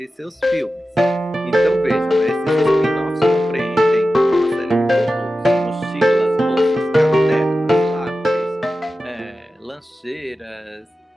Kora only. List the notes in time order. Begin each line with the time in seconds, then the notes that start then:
0.97 F3
1.34 D5
1.53 A4
1.90 C4
2.28 G4
2.47 D#3
2.65 A#4
2.84 G4
3.22 F3
3.59 D5
3.77 A4
4.15 C4
4.52 D5
4.70 A#2
4.89 F5
5.08 D4
5.45 F3
5.82 D5
6.01 A4
6.39 C4
6.76 G4
6.95 D#3
7.14 A#4
7.32 G4
7.69 F3
8.07 D5
8.25 A4
8.63 C4
9.00 D5
9.19 A#2
9.38 F5
9.57 D4